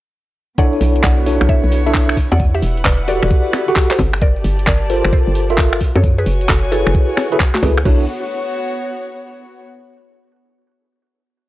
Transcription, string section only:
0.58 2.91 B3 medium
0.65 2.91 F#4 medium
1.22 2.91 C#5 medium
2.18 4.73 E4 medium
2.37 3.99 F#5 medium
2.61 3.99 B4 medium
3.99 5.81 G4 medium
4.22 5.81 D5 medium
4.42 5.81 A5 medium
5.81 7.85 F#4 loud
5.97 7.85 C#5 loud
6.16 7.85 G#5 medium
7.85 9.63 B3 medium
7.95 9.63 F#4 medium
8.02 9.63 C#5 medium

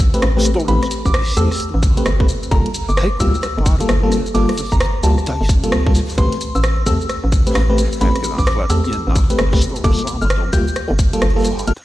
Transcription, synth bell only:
0.68 0.89 B5 loud
1.05 1.25 D6 loud
1.37 1.65 E6 medium
2.51 2.72 A#5 loud
2.89 3.08 D6 loud
3.20 3.48 E6 loud
4.34 4.55 D6 loud
4.72 4.91 A#5 loud
5.03 5.31 A5 medium
6.18 6.39 C6 loud
6.55 6.74 E6 medium
6.86 7.14 E6 medium
8.01 8.22 B5 loud
8.38 8.58 D6 loud
8.70 8.97 E6 medium
9.84 10.05 D6 loud
10.21 10.41 F6 loud
10.53 10.81 G6 medium
11.67 11.74 F6 loud

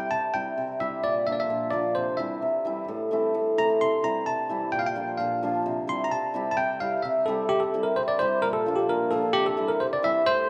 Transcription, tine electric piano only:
0.00 0.12 G5 medium
0.11 0.35 A5 medium
0.34 0.82 G5 medium
0.80 1.02 E5 medium
1.04 1.25 D5 medium
1.27 1.34 E5 medium
1.33 1.40 D5 medium
1.40 1.74 E5 medium
1.71 1.96 D5 medium
1.95 2.17 C5 medium
2.17 2.84 E5 medium
3.58 3.69 A#5 medium
3.81 4.05 C6 medium
4.04 4.28 A#5 medium
4.26 4.70 A5 medium
4.72 4.80 G5 loud
4.79 4.87 F5 medium
4.86 5.20 G5 medium
5.18 5.62 F5 medium
5.89 6.04 C6 medium
6.04 6.12 A#5 medium
6.11 6.50 A5 medium
6.51 6.58 A5 medium
6.57 6.79 G5 loud
6.80 7.05 F5 medium
7.02 7.25 E5 medium
7.26 7.51 A4 medium
7.49 7.62 G4 loud
7.60 7.85 A4 medium
7.83 7.96 A#4 medium
7.96 8.02 C5 medium
8.08 8.20 D5 medium
8.19 8.43 C5 loud
8.42 8.48 A#4 loud
8.53 8.78 A4 medium
8.76 8.87 G4 medium
8.89 9.13 A#4 medium
9.11 9.35 A4 medium
9.33 9.46 G4 loud
9.46 9.71 A4 medium
9.68 9.81 A#4 medium
9.80 9.86 C5 medium
9.93 10.05 D5 medium
10.04 10.28 E5 loud
10.26 10.49 C5 loud

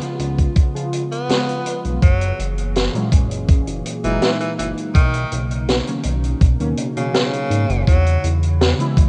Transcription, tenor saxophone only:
1.12 1.85 B3 loud
2.03 2.47 F#3 medium
4.04 4.37 E3 medium
4.41 4.52 E3 medium
4.59 4.71 E3 medium
4.95 5.39 D#3 medium
6.97 7.87 C#3 loud
7.88 8.32 F#3 medium

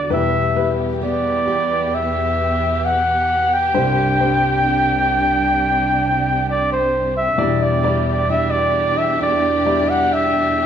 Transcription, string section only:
0.11 3.71 E2 medium
0.11 3.71 E3 medium
0.11 3.71 B3 medium
0.11 7.34 G4 medium
3.73 7.34 C2 medium
3.73 7.34 C3 medium
3.73 7.34 D4 medium
7.37 10.66 E2 medium
7.37 10.66 B2 medium
7.37 10.66 D4 medium
7.37 10.66 G4 medium

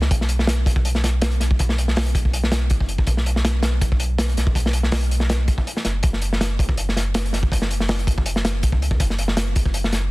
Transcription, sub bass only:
0.11 1.39 B1 loud
1.41 1.58 B1 medium
1.60 2.72 B1 loud
2.71 3.06 F#1 loud
3.07 4.36 B1 loud
4.37 4.54 B1 medium
4.55 5.47 B1 loud
5.85 6.02 F#1 medium
6.04 7.32 F#1 loud
7.33 7.50 F#1 medium
7.52 8.65 F#1 loud
8.63 8.99 C#2 loud
9.00 10.11 F#1 loud

